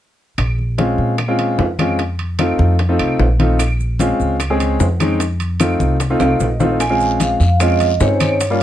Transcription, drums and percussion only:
0.38 high bongo medium
0.38 high conga soft
0.38 high timbale medium
0.38 claves medium
0.58 high conga soft
0.78 high bongo soft
0.78 high conga medium
0.78 high timbale medium
0.98 high bongo soft
0.98 high conga soft
1.18 high bongo medium
1.18 high conga soft
1.18 high timbale medium
1.18 claves medium
1.39 high bongo soft
1.39 high conga soft
1.39 high timbale medium
1.59 high bongo medium
1.59 low bongo medium
1.59 high conga soft
1.59 low timbale medium
1.79 high bongo soft
1.79 high conga medium
1.79 high timbale medium
1.79 claves medium
1.99 high bongo medium
1.99 high conga soft
1.99 high timbale medium
2.19 high conga soft
2.19 high timbale soft
2.39 high bongo soft
2.39 high conga medium
2.39 high timbale medium
2.39 claves medium
2.59 high bongo soft
2.59 high conga medium
2.79 high bongo medium
2.79 high conga soft
2.79 high timbale medium
2.99 high conga soft
2.99 high timbale medium
2.99 claves medium
3.20 high bongo medium
3.20 low bongo medium
3.20 high conga soft
3.20 low timbale medium
3.39 high bongo soft
3.39 high conga medium
3.39 high timbale medium
3.59 high bongo medium
3.59 high conga soft
3.59 high timbale medium
3.59 claves medium
3.59 maracas medium
3.79 high conga soft
3.79 maracas soft
3.99 high bongo soft
3.99 high conga medium
3.99 high timbale medium
3.99 maracas medium
4.20 high bongo soft
4.20 high conga soft
4.20 maracas soft
4.40 high bongo medium
4.40 high conga soft
4.40 high timbale medium
4.40 claves medium
4.40 maracas medium
4.60 high bongo soft
4.60 high conga soft
4.60 high timbale medium
4.60 maracas soft
4.80 high bongo medium
4.80 low bongo medium
4.80 high conga soft
4.80 low timbale medium
4.80 maracas medium
5.00 high bongo soft
5.00 high conga medium
5.00 high timbale medium
5.00 claves medium
5.00 maracas soft
5.20 high bongo medium
5.20 high conga soft
5.20 high timbale medium
5.20 maracas medium
5.40 high conga soft
5.40 high timbale medium
5.40 maracas soft
5.60 high bongo medium
5.60 high conga medium
5.60 high timbale medium
5.60 claves medium
5.60 maracas medium
5.80 high bongo soft
5.80 high conga medium
5.80 maracas soft
6.00 high bongo medium
6.00 high conga soft
6.00 high timbale medium
6.00 maracas medium
6.20 high bongo medium
6.20 high conga soft
6.20 high timbale medium
6.20 claves medium
6.20 maracas soft
6.40 low bongo medium
6.40 high conga soft
6.40 low timbale medium
6.40 maracas medium
6.60 low bongo medium
6.60 high conga medium
6.60 low timbale medium
6.60 maracas soft
6.80 high bongo medium
6.80 high conga soft
6.80 high timbale medium
6.80 long guiro medium
6.80 claves medium
6.80 maracas medium
7.00 high conga soft
7.00 maracas soft
7.20 high bongo soft
7.20 high conga medium
7.20 high timbale medium
7.20 short guiro medium
7.20 maracas medium
7.40 high bongo soft
7.40 high conga soft
7.40 short guiro medium
7.40 maracas soft
7.60 high bongo medium
7.60 high conga soft
7.60 high timbale medium
7.60 long guiro medium
7.60 claves medium
7.60 maracas medium
7.80 high bongo soft
7.80 high conga soft
7.80 high timbale medium
7.80 maracas soft
8.00 high bongo medium
8.00 low bongo medium
8.00 high conga soft
8.00 low timbale medium
8.00 short guiro medium
8.00 maracas medium
8.20 high bongo soft
8.20 high conga medium
8.20 high timbale medium
8.20 short guiro medium
8.20 claves medium
8.20 maracas soft
8.40 high bongo medium
8.40 high conga soft
8.40 high timbale medium
8.40 long guiro medium
8.40 maracas medium

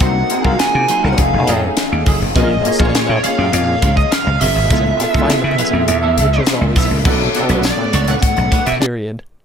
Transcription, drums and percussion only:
0.00 kick loud
0.00 closed hi-hat medium
0.30 closed hi-hat medium
0.45 kick medium
0.59 snare loud
0.59 closed hi-hat medium
0.88 closed hi-hat medium
1.18 kick medium
1.18 closed hi-hat medium
1.47 closed hi-hat medium
1.77 snare loud
1.77 closed hi-hat medium
2.06 kick medium
2.06 open hi-hat medium
2.36 kick loud
2.36 closed hi-hat medium
2.65 closed hi-hat medium
2.80 kick medium
2.95 snare loud
2.95 closed hi-hat medium
3.24 closed hi-hat medium
3.53 closed hi-hat medium
3.82 kick medium
3.82 closed hi-hat medium
3.97 kick medium
4.12 snare loud
4.12 closed hi-hat medium
4.41 open hi-hat medium
4.70 kick loud
4.70 closed hi-hat medium
5.00 snare soft
5.00 closed hi-hat medium
5.14 kick medium
5.30 snare loud
5.30 closed hi-hat medium
5.58 closed hi-hat medium
5.88 closed hi-hat medium
6.18 closed hi-hat medium
6.46 snare loud
6.46 closed hi-hat medium
6.76 kick medium
6.76 open hi-hat medium
7.05 kick loud
7.05 crash medium
7.35 snare soft
7.35 closed hi-hat medium
7.49 closed hi-hat soft
7.63 snare loud
7.63 tambourine medium
7.93 closed hi-hat medium
8.08 closed hi-hat soft
8.22 kick medium
8.22 closed hi-hat medium
8.37 closed hi-hat soft
8.52 kick medium
8.52 closed hi-hat medium
8.66 closed hi-hat soft
8.82 snare loud
8.82 tambourine medium

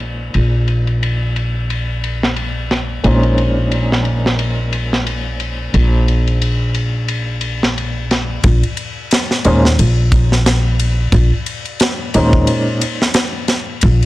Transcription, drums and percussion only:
0.34 ride medium
0.68 ride medium
0.87 ride soft
1.03 ride medium
1.36 ride medium
1.70 ride medium
2.04 ride medium
2.23 snare soft
2.36 ride medium
2.71 snare soft
2.71 ride medium
3.04 ride medium
3.23 ride soft
3.38 ride medium
3.72 ride medium
3.92 snare soft
4.05 ride medium
4.26 snare soft
4.39 ride medium
4.73 ride medium
4.93 snare soft
5.07 ride medium
5.40 ride medium
5.74 ride medium
6.08 ride medium
6.27 ride soft
6.42 ride medium
6.74 ride medium
7.08 ride medium
7.41 ride medium
7.63 snare soft
7.78 ride medium
8.11 snare soft
8.11 ride medium
8.44 kick loud
8.44 ride medium
8.63 ride soft
8.77 ride medium
9.11 snare loud
9.11 ride medium
9.31 snare soft
9.44 ride medium
9.65 snare soft
9.79 ride medium
10.12 kick loud
10.12 ride medium
10.32 snare soft
10.46 snare loud
10.46 ride medium
10.79 ride medium
11.12 kick loud
11.12 ride medium
11.46 ride medium
11.65 ride soft
11.80 snare loud
11.80 ride medium
12.14 ride medium
12.33 kick medium
12.47 ride loud
12.81 ride medium
13.02 snare medium
13.14 snare loud
13.14 ride loud
13.48 snare soft
13.48 ride medium
13.81 kick loud
13.81 ride medium

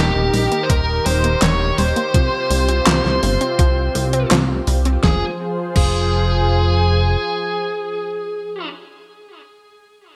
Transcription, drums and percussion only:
0.34 open hi-hat medium
0.52 closed hi-hat medium
0.70 kick loud
0.70 closed hi-hat medium
1.06 open hi-hat medium
1.24 closed hi-hat medium
1.42 snare loud
1.42 clap loud
1.42 closed hi-hat medium
1.78 open hi-hat medium
1.96 closed hi-hat medium
2.14 kick loud
2.14 closed hi-hat loud
2.51 open hi-hat medium
2.69 closed hi-hat medium
2.87 snare loud
2.87 clap medium
2.87 closed hi-hat medium
3.05 snare soft
3.23 open hi-hat medium
3.41 closed hi-hat medium
3.59 kick loud
3.59 closed hi-hat medium
3.95 open hi-hat medium
4.13 closed hi-hat medium
4.31 snare loud
4.31 clap loud
4.31 closed hi-hat loud
4.67 open hi-hat medium
4.85 closed hi-hat medium
5.03 kick loud
5.03 snare medium
5.76 kick loud
5.76 crash medium

